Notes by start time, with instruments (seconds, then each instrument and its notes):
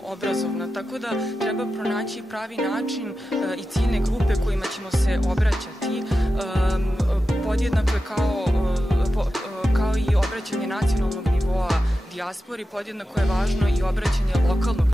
0.23 synth pluck A3 C4 G4
1.11 synth pluck A3 C4 G4
1.40 synth pluck A3 F4 G4
1.85 synth pluck A3 F4 G4
2.58 synth pluck C4 D4 A#4
3.32 synth pluck C4 D4 A#4
3.76 808-style bass F1, synth pluck A3 F4 G4, kick, closed hi-hat
4.06 closed hi-hat
4.20 808-style bass F1, synth pluck A3 F4 G4, kick
4.35 closed hi-hat
4.64 snare, clap, closed hi-hat
4.93 808-style bass A1, synth pluck A3 C4 G4, kick, closed hi-hat
5.23 closed hi-hat
5.38 808-style bass A1, kick, cross-stick
5.52 snare, clap, closed hi-hat
5.82 synth pluck A3 C4 G4, closed hi-hat
6.11 808-style bass F1, synth pluck A3 F4 G4, kick, closed hi-hat
6.41 closed hi-hat
6.55 808-style bass F1, synth pluck A3 F4 G4, kick
6.70 closed hi-hat
7.00 808-style bass A1, closed hi-hat
7.29 808-style bass A#1, synth pluck C4 D4 A#4, kick, closed hi-hat
7.58 closed hi-hat
7.73 808-style bass C2, kick, cross-stick
7.88 snare, clap, closed hi-hat
8.17 808-style bass A#1, synth pluck C4 D4 A#4, closed hi-hat
8.46 808-style bass F1, synth pluck A3 F4 G4, kick, closed hi-hat
8.76 closed hi-hat
8.90 808-style bass F1, synth pluck A3 F4 G4, kick
9.05 closed hi-hat
9.35 snare, clap, closed hi-hat
9.64 808-style bass A1, synth pluck A3 C4 G4, kick, closed hi-hat
9.94 closed hi-hat
10.08 808-style bass A1, kick, cross-stick
10.23 snare, clap, closed hi-hat
10.52 synth pluck A3 C4 G4, closed hi-hat
10.82 808-style bass F1, synth pluck A3 F4 G4, kick, closed hi-hat
10.97 closed hi-hat
11.12 closed hi-hat
11.26 808-style bass F1, synth pluck A3 F4 G4, kick
11.41 closed hi-hat
11.70 808-style bass A1, snare, clap, closed hi-hat
13.17 808-style bass F1, synth pluck A3 F4 G4, kick, closed hi-hat, crash
13.47 closed hi-hat
13.61 808-style bass E1, synth pluck A3 F4 G4, kick
13.76 closed hi-hat
14.05 808-style bass F1, snare, clap, closed hi-hat
14.35 808-style bass A1, synth pluck A3 C4 G4, kick, closed hi-hat
14.64 closed hi-hat
14.79 808-style bass A1, kick